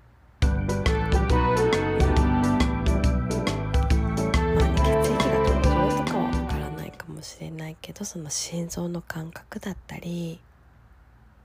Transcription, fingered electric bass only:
0.42 0.79 G1 medium
0.86 1.23 A1 medium
1.30 1.67 B1 medium
1.74 2.10 F#1 medium
2.17 2.54 G1 loud
2.60 2.97 A1 medium
3.04 3.41 B1 medium
3.47 3.84 G#1 medium
3.90 4.27 A1 loud
4.34 4.77 E2 medium
4.77 5.14 D2 medium
5.20 5.57 C#2 medium
5.64 6.07 D2 medium
6.07 6.44 E2 medium
6.50 6.87 D2 medium
6.94 7.31 C2 medium

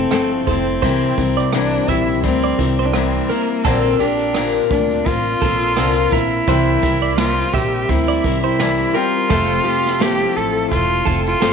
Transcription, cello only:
0.00 0.44 C4 medium
0.49 1.50 C4 medium
1.55 1.92 D4 medium
1.90 2.24 E4 medium
2.25 2.76 C4 medium
2.80 2.87 C4 medium
2.86 2.95 D4 medium
2.93 3.33 C4 medium
3.31 3.67 A#3 medium
3.66 4.00 C4 medium
4.01 4.67 D4 loud
4.72 5.08 D4 medium
5.07 6.14 F4 medium
6.13 7.19 E4 loud
7.19 7.55 F4 loud
7.54 7.91 G4 medium
7.89 8.43 E4 medium
8.44 8.98 E4 medium
8.96 10.03 F4 loud
10.02 10.38 G4 loud
10.37 10.71 A4 medium
10.72 11.23 F4 medium
11.27 11.53 F4 medium

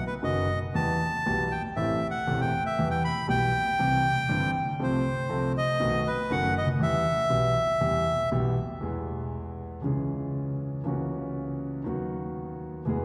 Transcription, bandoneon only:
0.07 0.14 B4 medium
0.24 0.59 D#5 medium
0.75 1.53 A5 medium
1.51 1.63 G5 medium
1.76 2.07 E5 medium
2.10 2.40 F#5 medium
2.41 2.64 G5 medium
2.66 2.89 E5 medium
2.91 3.03 G5 medium
3.04 3.27 B5 medium
3.30 4.51 G5 medium
4.83 5.53 C5 medium
5.58 6.08 D#5 medium
6.07 6.32 B4 medium
6.32 6.54 F#5 medium
6.58 6.69 D#5 medium
6.83 8.30 E5 medium

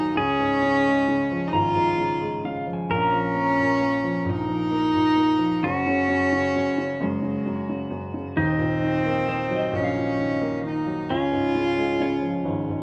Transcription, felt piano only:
0.00 0.11 D#1 medium
0.00 0.11 A#1 medium
0.00 0.11 D#2 medium
0.00 0.18 A#2 medium
0.00 0.17 D#3 medium
0.00 0.17 F#3 medium
0.00 0.17 A#3 medium
0.15 2.85 C#2 medium
0.39 1.51 G#2 soft
0.62 1.07 C#3 soft
0.86 2.20 G#3 medium
1.08 1.96 C#3 medium
1.31 2.65 F3 medium
1.53 2.85 G#1 medium
1.53 1.74 G#2 medium
1.76 2.86 G#2 soft
1.98 2.43 C#3 medium
2.21 2.87 G#3 medium
2.44 2.88 C#3 soft
2.67 2.89 F3 soft
2.90 4.24 A#1 medium
2.90 3.57 A#2 medium
3.12 4.02 F3 soft
3.35 3.80 A#3 soft
3.59 4.24 A#2 medium
3.81 4.70 A#3 medium
4.04 4.47 F3 medium
4.25 5.59 A#1 medium
4.25 4.93 A#2 medium
4.49 5.37 F3 soft
4.71 5.14 A#3 soft
4.94 5.61 A#2 medium
5.16 5.61 A#3 medium
5.38 5.61 F3 soft
5.63 6.99 F#1 medium
5.63 6.07 F#2 medium
5.86 6.31 C#3 soft
6.08 6.54 F#2 medium
6.33 6.77 C#3 medium
6.55 6.99 F#2 medium
6.78 7.21 C#3 soft
7.01 8.33 F#1 medium
7.01 7.45 F#2 medium
7.22 7.68 C#3 medium
7.46 7.89 F#2 medium
7.69 8.13 C#3 medium
7.90 8.35 F#2 medium
8.14 8.36 C#3 soft
8.37 11.06 D#1 medium
8.37 11.06 D#2 medium
8.59 9.71 A#2 medium
8.82 9.26 D#3 medium
9.05 10.40 A#3 medium
9.28 10.17 D#3 medium
9.50 10.85 F#3 medium
9.72 11.05 A#1 medium
9.72 9.93 A#2 medium
9.95 11.06 A#2 soft
10.18 10.62 D#3 medium
10.42 11.08 A#3 medium
10.64 11.08 D#3 medium
10.87 11.09 F#3 soft
11.10 12.82 C#2 medium
11.32 12.44 G#2 soft
11.55 11.99 C#3 medium
11.78 12.82 G#3 medium
12.00 12.82 C#3 medium
12.22 12.82 F3 medium
12.45 12.82 G#1 medium
12.45 12.68 G#2 medium
12.69 12.82 G#2 soft

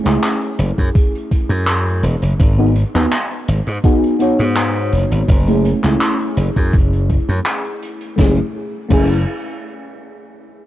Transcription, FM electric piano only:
0.04 2.37 A3 medium
0.04 2.37 C#4 medium
0.04 2.38 E4 medium
0.04 2.38 G#4 medium
2.58 2.69 B3 medium
2.58 2.69 D#4 medium
2.58 2.69 F#4 medium
2.58 2.69 G#4 medium
2.94 3.11 B3 medium
2.94 3.11 D#4 medium
2.94 3.12 F#4 medium
2.94 3.12 B4 medium
3.84 4.16 B3 medium
3.84 4.16 D#4 medium
3.84 4.16 F#4 medium
3.84 4.17 G#4 loud
4.19 5.26 B3 medium
4.19 5.27 D#4 medium
4.19 5.27 F#4 medium
4.19 5.28 C#5 loud
5.47 5.79 A3 medium
5.47 5.79 C#4 medium
5.47 5.80 E4 medium
5.47 5.80 G#4 medium
5.83 8.15 A3 medium
5.83 8.16 C#4 medium
5.83 8.16 E4 medium
5.83 8.17 G#4 medium
8.16 8.38 A3 medium
8.16 8.39 C#4 medium
8.16 8.39 E4 medium
8.21 8.40 G#4 medium
8.88 9.16 A3 medium
8.88 9.17 C#4 medium
8.88 9.18 E4 medium
8.93 9.19 G#4 medium

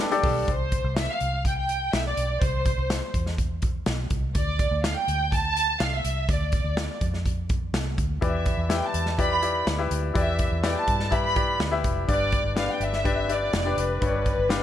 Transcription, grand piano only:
0.00 0.50 G2 medium
0.00 0.11 D4 medium
0.00 0.11 G4 medium
0.00 0.12 A4 medium
0.00 0.49 B4 medium
0.00 0.12 D5 medium
0.00 0.49 E5 medium
0.11 0.39 D4 medium
0.11 0.39 G4 medium
0.11 0.39 A4 medium
0.11 0.39 D5 medium
8.21 8.90 E3 medium
8.21 8.58 E4 medium
8.21 8.59 G4 medium
8.21 8.59 B4 medium
8.21 8.59 D5 medium
8.69 9.07 E4 medium
8.69 9.07 G4 medium
8.69 9.07 B4 medium
8.69 9.07 E5 medium
9.18 9.37 E4 medium
9.18 9.37 G4 medium
9.18 9.37 B4 medium
9.18 9.38 D5 medium
9.42 9.70 E4 medium
9.42 9.70 G4 medium
9.42 9.71 B4 soft
9.42 9.71 D5 medium
9.78 10.07 E4 medium
9.78 10.07 G4 medium
9.78 10.07 B4 medium
9.78 10.07 E5 medium
10.14 10.84 E3 soft
10.14 10.51 E4 medium
10.14 10.52 G4 medium
10.14 10.52 B4 medium
10.14 10.52 D5 medium
10.63 11.00 E4 medium
10.63 11.01 G4 medium
10.63 11.01 B4 medium
10.63 11.01 D5 medium
11.11 11.30 E4 medium
11.11 11.30 G4 medium
11.11 11.31 B4 medium
11.11 11.31 E5 medium
11.36 11.64 E4 medium
11.36 11.64 G4 soft
11.36 11.64 B4 medium
11.36 11.64 D5 medium
11.71 12.00 E4 medium
11.71 12.00 G4 medium
11.71 12.00 B4 medium
11.71 12.00 E5 medium
12.08 12.77 G2 medium
12.08 12.45 D4 medium
12.08 12.45 G4 medium
12.08 12.46 B4 medium
12.08 12.46 D5 medium
12.56 12.93 D4 medium
12.56 12.94 G4 medium
12.56 12.94 B4 medium
12.56 12.94 D5 medium
13.04 13.23 D4 medium
13.04 13.24 G4 medium
13.04 13.24 B4 medium
13.04 13.24 D5 medium
13.28 13.57 D4 medium
13.28 13.57 G4 medium
13.28 13.57 B4 soft
13.28 13.57 E5 medium
13.65 13.93 D4 medium
13.65 13.94 G4 medium
13.65 13.94 B4 medium
13.65 13.94 D5 medium
14.01 14.62 G2 medium
14.01 14.39 D4 medium
14.01 14.39 G4 medium
14.01 14.39 B4 medium
14.01 14.08 C#5 medium
14.08 14.42 D5 medium
14.49 14.62 D4 medium
14.49 14.62 G4 medium
14.49 14.62 B4 medium
14.49 14.62 F5 medium

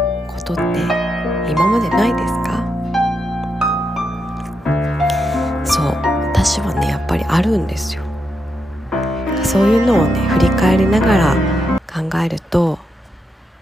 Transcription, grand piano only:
0.00 0.53 D4 soft
0.00 0.53 G4 soft
0.00 0.53 D5 soft
0.00 0.60 F5 medium
0.00 0.59 G5 medium
0.57 2.57 A#1 medium
0.90 1.54 D#5 medium
1.24 2.33 A#3 soft
1.57 1.89 C6 medium
1.91 4.62 C4 soft
1.91 4.63 F4 soft
1.91 2.56 A#5 medium
2.94 3.59 G5 medium
3.61 3.94 D#6 medium
3.96 4.62 D6 soft
4.65 6.73 D2 soft
5.00 5.65 F5 medium
5.34 6.48 C4 soft
5.69 6.02 D6 medium
6.04 8.88 D4 soft
6.04 8.88 F4 soft
6.04 6.73 A#5 soft
6.77 8.53 G#5 soft
8.92 10.97 C2 soft
9.27 9.83 D#4 soft
9.60 10.17 C4 soft
9.95 10.52 G2 soft
10.30 10.87 C4 soft
10.65 11.22 G2 soft
11.01 11.78 C2 medium
11.35 11.78 D#4 soft
11.68 11.78 C4 soft

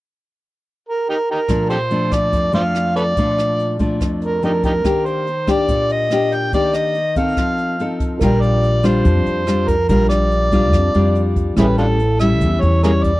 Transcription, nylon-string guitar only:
1.49 2.31 A#2 medium
1.49 1.76 F3 soft
1.49 1.76 A3 soft
1.49 1.76 D4 soft
1.91 2.50 F3 soft
1.91 2.51 A3 soft
1.91 2.51 D4 medium
2.33 3.15 F2 medium
2.53 3.13 F3 medium
2.53 3.13 A3 medium
2.53 3.13 D4 medium
3.17 3.99 A#2 medium
3.17 3.77 F3 soft
3.17 3.77 A3 soft
3.17 3.77 D4 soft
3.79 4.39 F3 medium
3.79 4.39 A3 medium
3.79 4.40 D4 medium
4.01 4.83 F2 medium
4.43 4.81 F3 soft
4.43 4.82 A3 soft
4.43 4.82 D4 soft
4.84 5.67 D#3 medium
4.84 5.26 A#3 soft
4.84 5.27 D4 soft
4.84 5.27 G4 medium
5.47 6.07 A#3 medium
5.47 6.07 D4 soft
5.47 6.08 G4 medium
5.69 6.51 A#2 medium
6.12 6.50 A#3 soft
6.12 6.50 D4 soft
6.12 6.50 G4 soft
6.54 7.35 D#3 medium
6.54 6.95 A#3 soft
6.54 6.95 D4 soft
6.54 6.95 G4 soft
7.16 7.76 C4 medium
7.16 7.76 D#4 soft
7.16 7.76 A4 soft
7.38 8.19 F3 medium
7.80 8.18 C4 soft
7.80 8.18 D#4 soft
7.80 8.19 A4 soft
8.22 9.04 A#2 soft
8.22 8.81 G3 soft
8.22 8.82 D4 soft
8.22 8.81 F4 medium
8.83 9.43 G3 medium
8.83 9.44 D4 medium
8.83 9.44 F4 medium
9.05 9.87 F3 soft
9.47 9.74 G3 soft
9.47 9.74 D4 soft
9.47 9.74 F4 soft
9.89 10.71 A#2 soft
9.89 10.49 G3 soft
9.89 10.49 D4 soft
9.89 10.49 F4 medium
10.52 10.91 G3 medium
10.52 10.91 D4 medium
10.52 10.91 F4 medium
10.73 11.55 F3 soft
10.95 11.54 G3 medium
10.95 11.54 D4 medium
10.95 11.54 F4 medium
11.57 12.39 A2 soft
11.57 11.99 G3 medium
11.57 11.99 C#4 soft
11.57 11.99 E4 medium
12.20 12.80 G3 medium
12.20 12.80 C#4 medium
12.20 12.81 E4 medium
12.42 13.19 E3 soft
12.84 13.11 G3 soft
12.84 13.11 C#4 soft
12.84 13.11 E4 medium

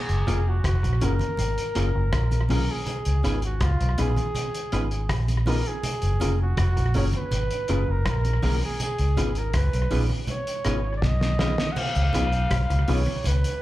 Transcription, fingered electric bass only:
0.09 0.26 F#1 medium
0.28 0.62 F1 medium
0.64 0.82 F1 medium
0.84 1.00 A#1 medium
1.02 1.19 F#1 medium
1.39 1.56 G#1 medium
1.76 1.93 F#1 medium
1.95 2.13 F#1 medium
2.13 2.47 A#1 medium
2.50 2.67 B1 medium
3.06 3.23 C#2 medium
3.24 3.58 G#1 medium
3.61 3.78 C#2 medium
3.81 3.97 B1 medium
3.99 4.16 A#1 medium
4.73 5.07 G#1 medium
5.10 5.61 A#1 medium
6.03 6.19 F#1 medium
6.21 6.55 F1 medium
6.58 6.75 F1 medium
6.77 6.93 A#1 medium
6.95 7.12 F#1 medium
7.32 7.49 G#1 medium
7.69 7.86 F#1 medium
7.88 8.05 F#1 medium
8.06 8.40 A#1 medium
8.44 8.61 B1 medium
8.99 9.16 C#2 medium
9.17 9.51 G#1 medium
9.54 9.72 C#2 medium
9.73 9.90 B1 medium
9.91 10.09 A#1 medium
10.65 11.00 G#1 medium
11.03 11.55 B1 medium
11.96 12.13 C#2 loud
12.14 12.48 B1 medium
12.51 12.68 B1 medium
12.70 12.87 C#2 loud
12.89 13.06 B1 medium
13.25 13.43 C#2 medium

